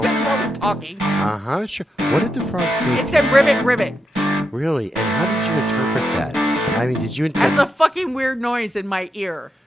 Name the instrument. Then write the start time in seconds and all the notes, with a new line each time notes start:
overdriven electric guitar
0.02 D3 A3 D4
0.23 A2 E3 A3
0.42 E2 B2
0.63 E2 B2
1.00 G2 D3 G3
1.99 G2 D3 G3
2.19 E2 B2
2.40 E2 B2
2.59 A2 E3 A3
2.80 E2 B2 E3
2.99 E2 B2
3.18 D3 A3 D4
3.38 A2 E3 A3
3.58 E2 B2
3.78 E2 B2
4.16 G2 D3 G3
4.96 A2 E3 A3
5.96 E2 B2 E3
6.16 E2 B2
6.34 D3 A3 D4
6.55 A2 E3 A3
6.76 E2 B2
6.95 E2 B2
7.35 G2 D3 G3